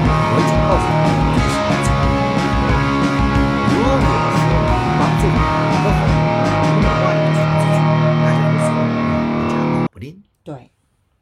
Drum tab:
CC |--------|x-------|--------|x-------|
HH |o-o-o-o-|--o-o-o-|o-o-o-o-|--o-o-o-|
SD |--o---o-|--o---o-|--o---o-|--o---o-|
BD |o--oo--o|o--oo--o|o--oo--o|o--oo--o|

CC |--------|x-------|--------|
HH |o-o-----|--------|--------|
SD |--o-o-oo|--------|--------|
BD |o--oo---|o-------|--------|